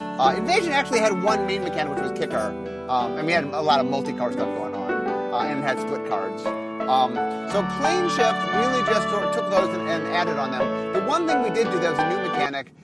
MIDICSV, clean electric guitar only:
0, 0, Header, 1, 2, 480
1, 0, Start_track
1, 0, Key_signature, 2, "major"
1, 0, Tempo, 692042
1, 884, Time_signature, 6, 3, 24, 8
1, 8641, End_track
2, 0, Start_track
2, 0, Title_t, "Clean electric guitar"
2, 0, Program_c, 0, 27
2, 0, Note_on_c, 0, 38, 59
2, 0, Note_on_c, 0, 57, 44
2, 642, Note_off_c, 0, 38, 0
2, 650, Note_on_c, 0, 38, 57
2, 884, Note_off_c, 0, 38, 0
2, 886, Note_off_c, 0, 57, 0
2, 887, Note_on_c, 0, 40, 64
2, 1131, Note_on_c, 0, 55, 47
2, 2073, Note_off_c, 0, 55, 0
2, 2081, Note_on_c, 0, 55, 55
2, 2089, Note_on_c, 0, 59, 54
2, 2296, Note_off_c, 0, 40, 0
2, 2297, Note_off_c, 0, 59, 0
2, 2323, Note_on_c, 0, 43, 60
2, 2562, Note_off_c, 0, 55, 0
2, 2572, Note_on_c, 0, 59, 46
2, 3513, Note_off_c, 0, 59, 0
2, 3521, Note_on_c, 0, 59, 53
2, 3524, Note_on_c, 0, 62, 51
2, 3734, Note_off_c, 0, 59, 0
2, 3735, Note_off_c, 0, 43, 0
2, 3736, Note_off_c, 0, 62, 0
2, 3753, Note_on_c, 0, 45, 66
2, 4003, Note_on_c, 0, 57, 45
2, 4455, Note_off_c, 0, 57, 0
2, 4462, Note_off_c, 0, 45, 0
2, 4470, Note_on_c, 0, 45, 59
2, 4726, Note_on_c, 0, 57, 47
2, 5177, Note_off_c, 0, 57, 0
2, 5196, Note_on_c, 0, 38, 66
2, 5198, Note_off_c, 0, 45, 0
2, 5436, Note_on_c, 0, 50, 59
2, 5686, Note_on_c, 0, 57, 59
2, 5912, Note_off_c, 0, 50, 0
2, 5920, Note_on_c, 0, 50, 65
2, 6158, Note_off_c, 0, 57, 0
2, 6167, Note_on_c, 0, 57, 54
2, 6399, Note_on_c, 0, 62, 61
2, 6614, Note_off_c, 0, 62, 0
2, 6617, Note_off_c, 0, 57, 0
2, 6634, Note_on_c, 0, 45, 73
2, 6641, Note_off_c, 0, 38, 0
2, 6643, Note_off_c, 0, 50, 0
2, 6871, Note_on_c, 0, 52, 55
2, 7123, Note_on_c, 0, 57, 56
2, 7345, Note_off_c, 0, 52, 0
2, 7354, Note_on_c, 0, 52, 62
2, 7588, Note_off_c, 0, 57, 0
2, 7591, Note_on_c, 0, 55, 59
2, 7715, Note_off_c, 0, 55, 0
2, 7715, Note_on_c, 0, 57, 51
2, 7840, Note_on_c, 0, 61, 57
2, 8049, Note_off_c, 0, 52, 0
2, 8052, Note_off_c, 0, 61, 0
2, 8072, Note_on_c, 0, 43, 77
2, 8077, Note_off_c, 0, 45, 0
2, 8078, Note_off_c, 0, 57, 0
2, 8078, Note_on_c, 0, 50, 61
2, 8083, Note_on_c, 0, 59, 59
2, 8088, Note_on_c, 0, 62, 61
2, 8092, Note_on_c, 0, 67, 69
2, 8303, Note_off_c, 0, 50, 0
2, 8311, Note_on_c, 0, 50, 60
2, 8549, Note_off_c, 0, 59, 0
2, 8557, Note_on_c, 0, 59, 56
2, 8641, Note_off_c, 0, 43, 0
2, 8641, Note_off_c, 0, 50, 0
2, 8641, Note_off_c, 0, 59, 0
2, 8641, Note_off_c, 0, 62, 0
2, 8641, Note_off_c, 0, 67, 0
2, 8641, End_track
0, 0, End_of_file